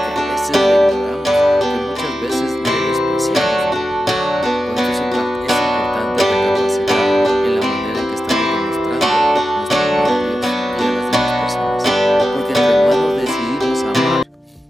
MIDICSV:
0, 0, Header, 1, 2, 480
1, 0, Start_track
1, 0, Tempo, 708383
1, 348, Time_signature, 4, 2, 24, 8
1, 9641, End_track
2, 0, Start_track
2, 0, Title_t, "Steel-string acoustic guitar"
2, 0, Program_c, 0, 25
2, 0, Note_on_c, 0, 54, 72
2, 0, Note_on_c, 0, 57, 73
2, 0, Note_on_c, 0, 62, 78
2, 0, Note_on_c, 0, 66, 85
2, 98, Note_off_c, 0, 66, 0
2, 106, Note_on_c, 0, 66, 62
2, 107, Note_off_c, 0, 54, 0
2, 108, Note_off_c, 0, 57, 0
2, 111, Note_off_c, 0, 62, 0
2, 118, Note_on_c, 0, 62, 56
2, 126, Note_on_c, 0, 57, 47
2, 347, Note_off_c, 0, 66, 0
2, 353, Note_off_c, 0, 62, 0
2, 357, Note_off_c, 0, 57, 0
2, 362, Note_on_c, 0, 43, 90
2, 363, Note_on_c, 0, 50, 91
2, 365, Note_on_c, 0, 55, 98
2, 367, Note_on_c, 0, 59, 93
2, 373, Note_on_c, 0, 62, 79
2, 373, Note_on_c, 0, 67, 101
2, 593, Note_off_c, 0, 67, 0
2, 595, Note_off_c, 0, 43, 0
2, 595, Note_off_c, 0, 50, 0
2, 596, Note_off_c, 0, 55, 0
2, 597, Note_off_c, 0, 59, 0
2, 600, Note_off_c, 0, 62, 0
2, 601, Note_on_c, 0, 67, 50
2, 615, Note_on_c, 0, 62, 53
2, 620, Note_on_c, 0, 59, 53
2, 630, Note_on_c, 0, 55, 44
2, 834, Note_off_c, 0, 67, 0
2, 841, Note_off_c, 0, 62, 0
2, 843, Note_off_c, 0, 55, 0
2, 844, Note_off_c, 0, 59, 0
2, 847, Note_on_c, 0, 43, 89
2, 849, Note_on_c, 0, 50, 78
2, 851, Note_on_c, 0, 55, 80
2, 857, Note_on_c, 0, 62, 93
2, 858, Note_on_c, 0, 67, 94
2, 859, Note_on_c, 0, 59, 94
2, 1077, Note_off_c, 0, 43, 0
2, 1078, Note_off_c, 0, 50, 0
2, 1079, Note_off_c, 0, 55, 0
2, 1082, Note_off_c, 0, 62, 0
2, 1082, Note_off_c, 0, 67, 0
2, 1083, Note_off_c, 0, 59, 0
2, 1090, Note_on_c, 0, 67, 59
2, 1096, Note_on_c, 0, 62, 58
2, 1106, Note_on_c, 0, 59, 47
2, 1108, Note_on_c, 0, 55, 50
2, 1318, Note_off_c, 0, 67, 0
2, 1321, Note_off_c, 0, 55, 0
2, 1321, Note_off_c, 0, 62, 0
2, 1324, Note_on_c, 0, 52, 50
2, 1326, Note_off_c, 0, 59, 0
2, 1329, Note_on_c, 0, 60, 62
2, 1344, Note_on_c, 0, 64, 66
2, 1348, Note_on_c, 0, 67, 72
2, 1546, Note_off_c, 0, 67, 0
2, 1554, Note_on_c, 0, 67, 52
2, 1555, Note_off_c, 0, 52, 0
2, 1558, Note_off_c, 0, 60, 0
2, 1560, Note_off_c, 0, 64, 0
2, 1569, Note_on_c, 0, 64, 50
2, 1575, Note_on_c, 0, 60, 46
2, 1791, Note_off_c, 0, 67, 0
2, 1795, Note_on_c, 0, 48, 84
2, 1798, Note_off_c, 0, 64, 0
2, 1801, Note_off_c, 0, 60, 0
2, 1801, Note_on_c, 0, 52, 79
2, 1809, Note_on_c, 0, 60, 86
2, 1809, Note_on_c, 0, 64, 92
2, 1813, Note_on_c, 0, 67, 91
2, 2266, Note_off_c, 0, 48, 0
2, 2269, Note_on_c, 0, 50, 84
2, 2273, Note_off_c, 0, 52, 0
2, 2276, Note_off_c, 0, 60, 0
2, 2276, Note_on_c, 0, 54, 93
2, 2278, Note_off_c, 0, 64, 0
2, 2279, Note_off_c, 0, 67, 0
2, 2279, Note_on_c, 0, 57, 98
2, 2281, Note_on_c, 0, 62, 98
2, 2281, Note_on_c, 0, 66, 92
2, 2508, Note_off_c, 0, 50, 0
2, 2512, Note_off_c, 0, 54, 0
2, 2512, Note_off_c, 0, 66, 0
2, 2513, Note_off_c, 0, 57, 0
2, 2514, Note_off_c, 0, 62, 0
2, 2520, Note_on_c, 0, 66, 52
2, 2527, Note_on_c, 0, 62, 44
2, 2545, Note_on_c, 0, 57, 45
2, 2754, Note_off_c, 0, 66, 0
2, 2757, Note_off_c, 0, 62, 0
2, 2758, Note_on_c, 0, 50, 78
2, 2758, Note_on_c, 0, 54, 96
2, 2764, Note_off_c, 0, 57, 0
2, 2770, Note_on_c, 0, 62, 88
2, 2770, Note_on_c, 0, 66, 95
2, 2772, Note_on_c, 0, 57, 93
2, 2990, Note_off_c, 0, 66, 0
2, 2993, Note_off_c, 0, 50, 0
2, 2993, Note_off_c, 0, 54, 0
2, 2999, Note_off_c, 0, 62, 0
2, 2999, Note_on_c, 0, 66, 53
2, 3000, Note_off_c, 0, 57, 0
2, 3006, Note_on_c, 0, 62, 59
2, 3019, Note_on_c, 0, 59, 48
2, 3229, Note_off_c, 0, 59, 0
2, 3229, Note_on_c, 0, 54, 58
2, 3232, Note_off_c, 0, 62, 0
2, 3233, Note_off_c, 0, 66, 0
2, 3237, Note_on_c, 0, 59, 59
2, 3240, Note_on_c, 0, 62, 70
2, 3246, Note_on_c, 0, 66, 71
2, 3457, Note_off_c, 0, 66, 0
2, 3466, Note_on_c, 0, 66, 56
2, 3468, Note_off_c, 0, 54, 0
2, 3472, Note_off_c, 0, 59, 0
2, 3474, Note_off_c, 0, 62, 0
2, 3481, Note_on_c, 0, 62, 48
2, 3488, Note_on_c, 0, 59, 50
2, 3707, Note_off_c, 0, 66, 0
2, 3712, Note_off_c, 0, 59, 0
2, 3715, Note_off_c, 0, 62, 0
2, 3715, Note_on_c, 0, 47, 77
2, 3721, Note_on_c, 0, 54, 86
2, 3721, Note_on_c, 0, 59, 91
2, 3724, Note_on_c, 0, 62, 100
2, 3731, Note_on_c, 0, 66, 97
2, 4188, Note_on_c, 0, 43, 98
2, 4191, Note_off_c, 0, 47, 0
2, 4193, Note_on_c, 0, 50, 82
2, 4195, Note_off_c, 0, 54, 0
2, 4195, Note_off_c, 0, 59, 0
2, 4197, Note_off_c, 0, 62, 0
2, 4200, Note_off_c, 0, 66, 0
2, 4200, Note_on_c, 0, 55, 110
2, 4203, Note_on_c, 0, 59, 93
2, 4208, Note_on_c, 0, 62, 92
2, 4210, Note_on_c, 0, 67, 94
2, 4429, Note_off_c, 0, 43, 0
2, 4431, Note_off_c, 0, 50, 0
2, 4431, Note_off_c, 0, 67, 0
2, 4435, Note_off_c, 0, 55, 0
2, 4436, Note_off_c, 0, 59, 0
2, 4438, Note_off_c, 0, 62, 0
2, 4439, Note_on_c, 0, 67, 58
2, 4449, Note_on_c, 0, 62, 55
2, 4450, Note_on_c, 0, 59, 46
2, 4462, Note_on_c, 0, 55, 44
2, 4659, Note_on_c, 0, 43, 103
2, 4661, Note_off_c, 0, 55, 0
2, 4664, Note_off_c, 0, 59, 0
2, 4669, Note_off_c, 0, 62, 0
2, 4669, Note_on_c, 0, 55, 92
2, 4671, Note_on_c, 0, 50, 89
2, 4672, Note_on_c, 0, 59, 87
2, 4674, Note_off_c, 0, 67, 0
2, 4677, Note_on_c, 0, 62, 94
2, 4684, Note_on_c, 0, 67, 104
2, 4903, Note_off_c, 0, 67, 0
2, 4904, Note_off_c, 0, 43, 0
2, 4909, Note_off_c, 0, 55, 0
2, 4910, Note_off_c, 0, 50, 0
2, 4910, Note_off_c, 0, 62, 0
2, 4911, Note_off_c, 0, 59, 0
2, 4911, Note_on_c, 0, 67, 60
2, 4918, Note_on_c, 0, 62, 61
2, 4934, Note_on_c, 0, 59, 52
2, 4941, Note_on_c, 0, 55, 53
2, 5150, Note_off_c, 0, 67, 0
2, 5154, Note_off_c, 0, 62, 0
2, 5156, Note_off_c, 0, 55, 0
2, 5159, Note_on_c, 0, 52, 64
2, 5160, Note_off_c, 0, 59, 0
2, 5163, Note_on_c, 0, 60, 65
2, 5171, Note_on_c, 0, 64, 65
2, 5177, Note_on_c, 0, 67, 71
2, 5376, Note_off_c, 0, 67, 0
2, 5385, Note_on_c, 0, 67, 53
2, 5393, Note_off_c, 0, 64, 0
2, 5395, Note_off_c, 0, 52, 0
2, 5396, Note_off_c, 0, 60, 0
2, 5401, Note_on_c, 0, 64, 47
2, 5410, Note_on_c, 0, 60, 51
2, 5617, Note_on_c, 0, 48, 86
2, 5619, Note_off_c, 0, 60, 0
2, 5622, Note_off_c, 0, 64, 0
2, 5625, Note_on_c, 0, 52, 95
2, 5627, Note_off_c, 0, 67, 0
2, 5627, Note_on_c, 0, 60, 90
2, 5630, Note_on_c, 0, 64, 103
2, 5635, Note_on_c, 0, 67, 89
2, 6102, Note_off_c, 0, 48, 0
2, 6105, Note_on_c, 0, 50, 89
2, 6108, Note_off_c, 0, 52, 0
2, 6109, Note_off_c, 0, 60, 0
2, 6110, Note_off_c, 0, 64, 0
2, 6112, Note_on_c, 0, 54, 87
2, 6113, Note_off_c, 0, 67, 0
2, 6113, Note_on_c, 0, 57, 103
2, 6117, Note_on_c, 0, 66, 90
2, 6119, Note_on_c, 0, 62, 106
2, 6330, Note_off_c, 0, 66, 0
2, 6338, Note_on_c, 0, 66, 54
2, 6339, Note_off_c, 0, 62, 0
2, 6347, Note_on_c, 0, 62, 54
2, 6348, Note_off_c, 0, 50, 0
2, 6352, Note_off_c, 0, 54, 0
2, 6352, Note_off_c, 0, 57, 0
2, 6359, Note_on_c, 0, 57, 44
2, 6573, Note_on_c, 0, 50, 87
2, 6574, Note_off_c, 0, 57, 0
2, 6578, Note_off_c, 0, 66, 0
2, 6579, Note_on_c, 0, 54, 82
2, 6581, Note_off_c, 0, 62, 0
2, 6582, Note_on_c, 0, 57, 82
2, 6586, Note_on_c, 0, 66, 88
2, 6589, Note_on_c, 0, 62, 109
2, 6803, Note_off_c, 0, 66, 0
2, 6811, Note_on_c, 0, 66, 62
2, 6818, Note_off_c, 0, 62, 0
2, 6822, Note_off_c, 0, 50, 0
2, 6825, Note_off_c, 0, 54, 0
2, 6826, Note_off_c, 0, 57, 0
2, 6826, Note_on_c, 0, 62, 55
2, 6833, Note_on_c, 0, 59, 52
2, 7061, Note_off_c, 0, 66, 0
2, 7062, Note_off_c, 0, 59, 0
2, 7064, Note_on_c, 0, 54, 65
2, 7069, Note_off_c, 0, 62, 0
2, 7070, Note_on_c, 0, 59, 71
2, 7078, Note_on_c, 0, 62, 69
2, 7091, Note_on_c, 0, 66, 64
2, 7301, Note_off_c, 0, 66, 0
2, 7308, Note_off_c, 0, 54, 0
2, 7309, Note_on_c, 0, 66, 58
2, 7311, Note_off_c, 0, 59, 0
2, 7313, Note_off_c, 0, 62, 0
2, 7321, Note_on_c, 0, 62, 54
2, 7329, Note_on_c, 0, 59, 47
2, 7537, Note_off_c, 0, 59, 0
2, 7539, Note_on_c, 0, 47, 89
2, 7542, Note_off_c, 0, 62, 0
2, 7542, Note_off_c, 0, 66, 0
2, 7542, Note_on_c, 0, 54, 89
2, 7546, Note_on_c, 0, 59, 92
2, 7550, Note_on_c, 0, 62, 89
2, 7550, Note_on_c, 0, 66, 101
2, 8025, Note_off_c, 0, 47, 0
2, 8025, Note_on_c, 0, 43, 90
2, 8027, Note_off_c, 0, 54, 0
2, 8029, Note_off_c, 0, 59, 0
2, 8031, Note_off_c, 0, 62, 0
2, 8031, Note_off_c, 0, 66, 0
2, 8033, Note_on_c, 0, 50, 98
2, 8040, Note_on_c, 0, 59, 85
2, 8041, Note_on_c, 0, 55, 96
2, 8044, Note_on_c, 0, 62, 102
2, 8044, Note_on_c, 0, 67, 98
2, 8255, Note_off_c, 0, 67, 0
2, 8263, Note_off_c, 0, 62, 0
2, 8264, Note_on_c, 0, 67, 60
2, 8268, Note_off_c, 0, 43, 0
2, 8268, Note_off_c, 0, 59, 0
2, 8271, Note_on_c, 0, 62, 43
2, 8272, Note_off_c, 0, 50, 0
2, 8276, Note_off_c, 0, 55, 0
2, 8276, Note_on_c, 0, 59, 50
2, 8288, Note_on_c, 0, 55, 47
2, 8498, Note_off_c, 0, 55, 0
2, 8502, Note_on_c, 0, 43, 85
2, 8503, Note_on_c, 0, 50, 89
2, 8505, Note_off_c, 0, 62, 0
2, 8506, Note_on_c, 0, 55, 95
2, 8507, Note_off_c, 0, 59, 0
2, 8507, Note_off_c, 0, 67, 0
2, 8513, Note_on_c, 0, 62, 86
2, 8514, Note_on_c, 0, 67, 83
2, 8515, Note_on_c, 0, 59, 101
2, 8742, Note_off_c, 0, 67, 0
2, 8747, Note_off_c, 0, 43, 0
2, 8747, Note_off_c, 0, 50, 0
2, 8748, Note_off_c, 0, 55, 0
2, 8749, Note_off_c, 0, 62, 0
2, 8750, Note_on_c, 0, 67, 64
2, 8753, Note_off_c, 0, 59, 0
2, 8757, Note_on_c, 0, 62, 55
2, 8767, Note_on_c, 0, 55, 52
2, 8769, Note_on_c, 0, 59, 47
2, 8982, Note_off_c, 0, 55, 0
2, 8985, Note_on_c, 0, 52, 65
2, 8986, Note_off_c, 0, 59, 0
2, 8989, Note_on_c, 0, 60, 72
2, 8990, Note_off_c, 0, 67, 0
2, 8994, Note_off_c, 0, 62, 0
2, 9002, Note_on_c, 0, 64, 77
2, 9007, Note_on_c, 0, 67, 64
2, 9210, Note_off_c, 0, 67, 0
2, 9218, Note_on_c, 0, 67, 67
2, 9222, Note_off_c, 0, 64, 0
2, 9228, Note_off_c, 0, 52, 0
2, 9230, Note_off_c, 0, 60, 0
2, 9230, Note_on_c, 0, 64, 55
2, 9237, Note_on_c, 0, 60, 46
2, 9450, Note_on_c, 0, 48, 91
2, 9452, Note_off_c, 0, 60, 0
2, 9455, Note_on_c, 0, 52, 91
2, 9457, Note_off_c, 0, 64, 0
2, 9460, Note_on_c, 0, 60, 84
2, 9461, Note_off_c, 0, 67, 0
2, 9465, Note_on_c, 0, 64, 97
2, 9469, Note_on_c, 0, 67, 80
2, 9641, Note_off_c, 0, 48, 0
2, 9641, Note_off_c, 0, 52, 0
2, 9641, Note_off_c, 0, 60, 0
2, 9641, Note_off_c, 0, 64, 0
2, 9641, Note_off_c, 0, 67, 0
2, 9641, End_track
0, 0, End_of_file